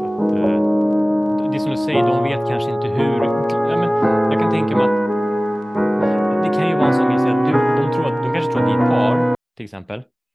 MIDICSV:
0, 0, Header, 1, 3, 480
1, 0, Start_track
1, 0, Tempo, 697674
1, 1335, Time_signature, 4, 2, 24, 8
1, 6433, End_track
2, 0, Start_track
2, 0, Title_t, "Flugelhorn"
2, 0, Program_c, 0, 56
2, 0, Note_on_c, 0, 66, 73
2, 112, Note_off_c, 0, 66, 0
2, 144, Note_on_c, 0, 63, 80
2, 1312, Note_off_c, 0, 63, 0
2, 1340, Note_on_c, 0, 65, 91
2, 1554, Note_off_c, 0, 65, 0
2, 1582, Note_on_c, 0, 68, 70
2, 2031, Note_off_c, 0, 68, 0
2, 2064, Note_on_c, 0, 68, 84
2, 3232, Note_off_c, 0, 68, 0
2, 3267, Note_on_c, 0, 71, 95
2, 3478, Note_off_c, 0, 71, 0
2, 3499, Note_on_c, 0, 68, 68
2, 3863, Note_off_c, 0, 68, 0
2, 3980, Note_on_c, 0, 66, 77
2, 5150, Note_off_c, 0, 66, 0
2, 5181, Note_on_c, 0, 68, 105
2, 5395, Note_off_c, 0, 68, 0
2, 5418, Note_on_c, 0, 70, 72
2, 5893, Note_on_c, 0, 71, 80
2, 5904, Note_off_c, 0, 70, 0
2, 6433, Note_off_c, 0, 71, 0
2, 6433, End_track
3, 0, Start_track
3, 0, Title_t, "Felt piano"
3, 0, Program_c, 1, 0
3, 0, Control_c, 1, 64, 127
3, 0, Note_on_c, 1, 56, 62
3, 0, Note_on_c, 1, 63, 60
3, 0, Note_on_c, 1, 66, 57
3, 0, Note_on_c, 1, 70, 60
3, 0, Note_on_c, 1, 71, 72
3, 101, Note_off_c, 1, 56, 0
3, 104, Note_off_c, 1, 63, 0
3, 106, Note_off_c, 1, 66, 0
3, 109, Note_off_c, 1, 70, 0
3, 112, Note_off_c, 1, 71, 0
3, 123, Note_on_c, 1, 56, 63
3, 131, Note_on_c, 1, 63, 57
3, 134, Note_on_c, 1, 66, 51
3, 139, Note_on_c, 1, 70, 54
3, 144, Note_on_c, 1, 71, 69
3, 271, Note_off_c, 1, 56, 0
3, 278, Note_off_c, 1, 63, 0
3, 281, Note_off_c, 1, 66, 0
3, 282, Note_on_c, 1, 56, 61
3, 283, Note_off_c, 1, 70, 0
3, 285, Note_off_c, 1, 71, 0
3, 288, Note_on_c, 1, 63, 54
3, 292, Note_on_c, 1, 66, 57
3, 296, Note_on_c, 1, 70, 56
3, 303, Note_on_c, 1, 73, 73
3, 1180, Note_off_c, 1, 56, 0
3, 1183, Note_off_c, 1, 63, 0
3, 1185, Note_off_c, 1, 66, 0
3, 1187, Note_off_c, 1, 70, 0
3, 1190, Note_off_c, 1, 73, 0
3, 1323, Note_on_c, 1, 46, 65
3, 1327, Note_on_c, 1, 58, 63
3, 1334, Note_on_c, 1, 65, 57
3, 1336, Note_on_c, 1, 68, 59
3, 1343, Control_c, 1, 64, 0
3, 1344, Note_on_c, 1, 73, 63
3, 1462, Control_c, 1, 64, 127
3, 2022, Note_off_c, 1, 46, 0
3, 2023, Note_off_c, 1, 58, 0
3, 2027, Note_off_c, 1, 65, 0
3, 2028, Note_off_c, 1, 68, 0
3, 2032, Note_off_c, 1, 73, 0
3, 2041, Note_on_c, 1, 46, 59
3, 2049, Note_on_c, 1, 58, 58
3, 2054, Note_on_c, 1, 65, 52
3, 2059, Note_on_c, 1, 68, 56
3, 2062, Note_on_c, 1, 70, 67
3, 2181, Note_off_c, 1, 46, 0
3, 2186, Note_off_c, 1, 58, 0
3, 2188, Note_off_c, 1, 65, 0
3, 2192, Note_on_c, 1, 46, 65
3, 2194, Note_off_c, 1, 68, 0
3, 2196, Note_on_c, 1, 58, 55
3, 2198, Note_on_c, 1, 65, 59
3, 2204, Note_off_c, 1, 70, 0
3, 2204, Note_on_c, 1, 68, 65
3, 2211, Note_on_c, 1, 73, 69
3, 2765, Note_on_c, 1, 45, 90
3, 2767, Note_off_c, 1, 46, 0
3, 2769, Note_off_c, 1, 58, 0
3, 2769, Note_on_c, 1, 57, 81
3, 2770, Note_off_c, 1, 65, 0
3, 2773, Note_off_c, 1, 68, 0
3, 2773, Note_on_c, 1, 79, 75
3, 2774, Note_on_c, 1, 76, 73
3, 2776, Note_off_c, 1, 73, 0
3, 2779, Note_on_c, 1, 71, 80
3, 2783, Control_c, 1, 64, 0
3, 2783, Note_on_c, 1, 72, 92
3, 2885, Control_c, 1, 64, 127
3, 2998, Note_off_c, 1, 76, 0
3, 3019, Note_on_c, 1, 83, 59
3, 3232, Note_off_c, 1, 45, 0
3, 3234, Note_off_c, 1, 57, 0
3, 3236, Note_off_c, 1, 79, 0
3, 3239, Note_off_c, 1, 71, 0
3, 3240, Note_off_c, 1, 83, 0
3, 3241, Note_off_c, 1, 72, 0
3, 3248, Note_on_c, 1, 56, 65
3, 3253, Note_on_c, 1, 63, 62
3, 3256, Note_on_c, 1, 66, 62
3, 3263, Note_on_c, 1, 68, 58
3, 3266, Control_c, 1, 64, 0
3, 3266, Note_on_c, 1, 71, 72
3, 3363, Control_c, 1, 64, 127
3, 3944, Note_off_c, 1, 56, 0
3, 3947, Note_off_c, 1, 63, 0
3, 3948, Note_off_c, 1, 66, 0
3, 3952, Note_off_c, 1, 68, 0
3, 3953, Note_off_c, 1, 71, 0
3, 3956, Note_on_c, 1, 56, 65
3, 3961, Note_on_c, 1, 63, 62
3, 3966, Note_on_c, 1, 66, 55
3, 3970, Note_on_c, 1, 70, 60
3, 3977, Note_on_c, 1, 71, 69
3, 4111, Note_off_c, 1, 56, 0
3, 4114, Note_off_c, 1, 63, 0
3, 4116, Note_off_c, 1, 66, 0
3, 4119, Note_off_c, 1, 70, 0
3, 4122, Note_off_c, 1, 71, 0
3, 4124, Note_on_c, 1, 56, 62
3, 4131, Note_on_c, 1, 63, 64
3, 4136, Note_on_c, 1, 66, 55
3, 4141, Note_on_c, 1, 70, 59
3, 4147, Note_on_c, 1, 73, 75
3, 4682, Note_on_c, 1, 48, 89
3, 4684, Note_on_c, 1, 60, 81
3, 4692, Note_on_c, 1, 62, 87
3, 4693, Note_off_c, 1, 56, 0
3, 4696, Note_off_c, 1, 63, 0
3, 4697, Note_on_c, 1, 64, 81
3, 4699, Note_off_c, 1, 66, 0
3, 4701, Note_off_c, 1, 70, 0
3, 4701, Note_on_c, 1, 71, 102
3, 4704, Note_off_c, 1, 73, 0
3, 4706, Control_c, 1, 64, 0
3, 4833, Control_c, 1, 64, 127
3, 5150, Note_off_c, 1, 48, 0
3, 5151, Note_off_c, 1, 60, 0
3, 5155, Note_off_c, 1, 62, 0
3, 5158, Note_off_c, 1, 64, 0
3, 5160, Note_off_c, 1, 71, 0
3, 5163, Note_on_c, 1, 47, 63
3, 5169, Note_on_c, 1, 59, 62
3, 5175, Note_on_c, 1, 61, 59
3, 5180, Note_on_c, 1, 63, 60
3, 5185, Control_c, 1, 64, 0
3, 5185, Note_on_c, 1, 70, 75
3, 5313, Control_c, 1, 64, 127
3, 5862, Note_off_c, 1, 47, 0
3, 5865, Note_off_c, 1, 59, 0
3, 5867, Note_off_c, 1, 61, 0
3, 5870, Note_off_c, 1, 63, 0
3, 5873, Note_off_c, 1, 70, 0
3, 5878, Note_on_c, 1, 47, 67
3, 5884, Note_on_c, 1, 59, 55
3, 5886, Note_on_c, 1, 61, 55
3, 5891, Note_on_c, 1, 63, 58
3, 5898, Note_on_c, 1, 70, 70
3, 6029, Note_off_c, 1, 47, 0
3, 6033, Note_off_c, 1, 59, 0
3, 6037, Note_off_c, 1, 61, 0
3, 6039, Note_off_c, 1, 63, 0
3, 6039, Note_on_c, 1, 47, 73
3, 6043, Note_off_c, 1, 70, 0
3, 6044, Note_on_c, 1, 59, 59
3, 6047, Note_on_c, 1, 61, 62
3, 6053, Note_on_c, 1, 63, 57
3, 6058, Note_on_c, 1, 65, 78
3, 6433, Note_off_c, 1, 47, 0
3, 6433, Note_off_c, 1, 59, 0
3, 6433, Note_off_c, 1, 61, 0
3, 6433, Note_off_c, 1, 63, 0
3, 6433, Note_off_c, 1, 65, 0
3, 6433, End_track
0, 0, End_of_file